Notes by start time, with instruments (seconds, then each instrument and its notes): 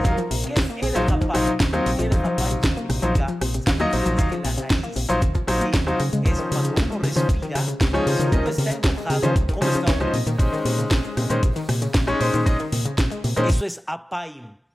Already playing: analog synth lead A#4
0.04 fingered electric bass D#2, synth arpeggio sound C3, grand piano F#3 D#4 F4 F5, kick, closed hi-hat, cabasa
0.17 synth arpeggio sound F3, closed hi-hat, cabasa
0.31 fingered electric bass A#1, synth arpeggio sound C3, open hi-hat
0.43 synth arpeggio sound C3, muted fingered electric bass stroke, closed hi-hat, cabasa
0.56 fingered electric bass D#2, synth arpeggio sound C3, kick, snare, closed hi-hat, cabasa
0.70 synth arpeggio sound A#3, cabasa
0.82 fingered electric bass A#1, synth arpeggio sound C3, analog synth lead G#4, open hi-hat
0.95 fingered electric bass A#1, synth arpeggio sound F3, grand piano F#3 D#4 F4 C5, closed hi-hat, cabasa
1.08 fingered electric bass D#2, synth arpeggio sound C3, analog synth lead D#4, kick, closed hi-hat, cabasa
1.21 synth arpeggio sound F3, kick, closed hi-hat, cabasa
1.34 fingered electric bass A#1, synth arpeggio sound C3, grand piano F#3 D#4 F4 C5, analog synth lead D#4, cross-stick, open hi-hat
1.47 synth arpeggio sound C3, muted fingered electric bass stroke, closed hi-hat, cabasa
1.60 fingered electric bass D#2, synth arpeggio sound C3, kick, snare, closed hi-hat, cabasa
1.73 grand piano F#3 D#4 F4 C5, synth arpeggio sound A#3, analog synth lead C4, cross-stick, cabasa
1.86 fingered electric bass A#1, synth arpeggio sound C3, open hi-hat
1.99 fingered electric bass A#1, synth arpeggio sound F3, closed hi-hat, cabasa
2.11 fingered electric bass D#2, synth arpeggio sound C3, grand piano F#3 D#4 F4 C5, kick, closed hi-hat, cabasa
2.25 synth arpeggio sound F3, cabasa
2.38 fingered electric bass A#1, synth arpeggio sound C3, open hi-hat
2.50 synth arpeggio sound C3, closed hi-hat, cabasa
2.63 fingered electric bass D#2, synth arpeggio sound C3, kick, snare, closed hi-hat, cabasa
2.77 synth arpeggio sound A#3, cabasa
2.89 fingered electric bass A#1, synth arpeggio sound C3, cross-stick, open hi-hat
3.02 fingered electric bass A#1, synth arpeggio sound F3, grand piano F#3 D#4 F4 C5, closed hi-hat, cabasa
3.15 fingered electric bass D#2, synth arpeggio sound C3, kick, closed hi-hat, cabasa
3.28 synth arpeggio sound F3, closed hi-hat, cabasa
3.41 fingered electric bass A#1, synth arpeggio sound C3, cross-stick, open hi-hat
3.54 synth arpeggio sound C3, closed hi-hat, cabasa
3.67 fingered electric bass D#2, synth arpeggio sound C3, kick, snare, closed hi-hat, cabasa
3.79 grand piano F#3 D#4 F4 D#5, synth arpeggio sound A#3, cross-stick, cabasa
3.92 fingered electric bass A#1, synth arpeggio sound C3, grand piano F#3 D#4 F4 C5, open hi-hat
4.06 fingered electric bass A#1, synth arpeggio sound F3, closed hi-hat, cabasa
4.18 fingered electric bass D#2, synth arpeggio sound C3, grand piano F#3 D#4 F4 F5, kick, closed hi-hat, cabasa
4.32 synth arpeggio sound F3, closed hi-hat, cabasa
4.44 fingered electric bass A#1, synth arpeggio sound C3, open hi-hat
4.58 synth arpeggio sound C3, muted fingered electric bass stroke, closed hi-hat, cabasa
4.70 fingered electric bass D#2, synth arpeggio sound C3, kick, snare, closed hi-hat, cabasa
4.83 synth arpeggio sound A#3, cabasa
4.96 fingered electric bass A#1, synth arpeggio sound C3, open hi-hat
5.09 fingered electric bass A#1, synth arpeggio sound F3, grand piano F#3 D#4 F4 C5, closed hi-hat, cabasa
5.22 fingered electric bass D#2, synth arpeggio sound C3, kick, closed hi-hat, cabasa
5.35 synth arpeggio sound F3, kick, closed hi-hat, cabasa
5.47 fingered electric bass A#1, synth arpeggio sound C3, grand piano F#3 D#4 F4 C5, cross-stick, open hi-hat
5.61 synth arpeggio sound A#3, muted fingered electric bass stroke, closed hi-hat, cabasa
5.74 fingered electric bass D#2, synth arpeggio sound F#3, kick, snare, closed hi-hat, cabasa
5.86 synth arpeggio sound C3, grand piano F#3 D#4 F4 C5, cross-stick, cabasa
6.00 synth arpeggio sound C#3, fingered electric bass C#3, open hi-hat
6.13 fingered electric bass C#3, synth arpeggio sound G#3, closed hi-hat, cabasa
6.25 fingered electric bass C#2, synth arpeggio sound C3, grand piano F3 C#4 D#4 C5, kick, closed hi-hat, cabasa
6.39 synth arpeggio sound D#3, cabasa
6.51 synth arpeggio sound C3, fingered electric bass C#3, open hi-hat
6.64 synth arpeggio sound C#3, closed hi-hat, cabasa
6.77 fingered electric bass C#2, synth arpeggio sound C3, kick, snare, closed hi-hat, cabasa
6.90 synth arpeggio sound G#3, cabasa
7.03 synth arpeggio sound C3, fingered electric bass C#3, cross-stick, open hi-hat
7.16 fingered electric bass C#3, synth arpeggio sound D#3, grand piano F3 C#4 D#4 C5, closed hi-hat, cabasa
7.29 fingered electric bass C#2, synth arpeggio sound C3, kick, closed hi-hat, cabasa
7.42 synth arpeggio sound D#3, closed hi-hat, cabasa
7.55 synth arpeggio sound C3, fingered electric bass C#3, cross-stick, open hi-hat
7.68 synth arpeggio sound C#3, closed hi-hat, cabasa
7.81 fingered electric bass C#2, synth arpeggio sound C3, kick, snare, closed hi-hat, cabasa
7.93 grand piano F3 C#4 D#4 C#5, synth arpeggio sound G#3, analog synth lead G#4, cross-stick, cabasa
8.06 synth arpeggio sound C3, fingered electric bass C#3, grand piano F3 C#4 D#4 C5, analog synth lead G#4, open hi-hat
8.19 fingered electric bass C#3, synth arpeggio sound D#3, analog synth lead A#4, closed hi-hat, cabasa
8.32 fingered electric bass C#2, synth arpeggio sound C3, grand piano F3 C#4 D#4 D#5, kick, closed hi-hat, cabasa
8.45 synth arpeggio sound D#3, closed hi-hat, cabasa
8.58 synth arpeggio sound C3, fingered electric bass C#3, open hi-hat
8.71 synth arpeggio sound C#3, muted fingered electric bass stroke, closed hi-hat, cabasa
8.84 fingered electric bass C#2, synth arpeggio sound C3, kick, snare, closed hi-hat, cabasa
8.97 synth arpeggio sound G#3, cabasa
9.10 synth arpeggio sound C3, fingered electric bass C#3, analog synth lead G#4, open hi-hat
9.22 fingered electric bass C#3, synth arpeggio sound D#3, grand piano F3 C#4 D#4 C5, closed hi-hat, cabasa
9.36 fingered electric bass C#2, synth arpeggio sound C3, kick, closed hi-hat, cabasa
9.49 synth arpeggio sound D#3, kick, closed hi-hat, cabasa
9.61 synth arpeggio sound C3, fingered electric bass C#3, grand piano F3 C#4 D#4 C5, cross-stick, open hi-hat
9.75 synth arpeggio sound C#3, muted fingered electric bass stroke, closed hi-hat, cabasa
9.87 fingered electric bass C#2, synth arpeggio sound C3, analog synth lead C#5, kick, snare, closed hi-hat, cabasa
10.00 grand piano F3 C#4 D#4 C5, synth arpeggio sound G#3, analog synth lead D#5, cross-stick, cabasa
10.13 fingered electric bass A#2, synth arpeggio sound C3, open hi-hat
10.26 fingered electric bass A#2, synth arpeggio sound D#3, closed hi-hat, cabasa
10.38 fingered electric bass A#1, synth arpeggio sound C3, grand piano G#3 C#4 D#4 C5, kick, closed hi-hat, cabasa
10.53 synth arpeggio sound D#3, cabasa
10.65 fingered electric bass A#2, synth arpeggio sound C3, open hi-hat
10.79 synth arpeggio sound C#3, closed hi-hat, cabasa
10.91 fingered electric bass A#1, synth arpeggio sound C3, kick, snare, closed hi-hat, cabasa
11.04 synth arpeggio sound G#3, cabasa
11.17 fingered electric bass A#2, synth arpeggio sound C3, cross-stick, open hi-hat
11.30 fingered electric bass A#2, synth arpeggio sound D#3, grand piano G#3 C#4 D#4 C5, closed hi-hat, cabasa
11.43 fingered electric bass A#1, synth arpeggio sound C3, kick, closed hi-hat, cabasa
11.56 synth arpeggio sound D#3, closed hi-hat, cabasa
11.68 fingered electric bass A#2, synth arpeggio sound C3, cross-stick, open hi-hat
11.82 synth arpeggio sound C#3, closed hi-hat, cabasa
11.94 fingered electric bass A#1, synth arpeggio sound C3, kick, snare, closed hi-hat, cabasa
12.07 grand piano G#3 C#4 D#4 C#5, synth arpeggio sound G#3, cross-stick, cabasa
12.20 fingered electric bass A#2, synth arpeggio sound C3, grand piano G#3 C#4 D#4 C5, open hi-hat
12.34 fingered electric bass A#2, synth arpeggio sound D#3, closed hi-hat, cabasa
12.46 fingered electric bass A#1, synth arpeggio sound C3, grand piano G#3 C#4 D#4 D#5, kick, closed hi-hat, cabasa
12.59 synth arpeggio sound D#3, closed hi-hat, cabasa
12.72 fingered electric bass A#2, synth arpeggio sound C3, open hi-hat
12.85 synth arpeggio sound C#3, muted fingered electric bass stroke, closed hi-hat, cabasa
12.98 fingered electric bass A#1, synth arpeggio sound C3, kick, snare, closed hi-hat, cabasa
13.11 synth arpeggio sound G#3, closed hi-hat, cabasa
13.24 fingered electric bass A#2, synth arpeggio sound C3, open hi-hat
13.36 fingered electric bass A#2, synth arpeggio sound D#3, grand piano G#3 C#4 D#4 C5, closed hi-hat, cabasa
13.49 fingered electric bass A#1, synth arpeggio sound C3, kick, closed hi-hat, cabasa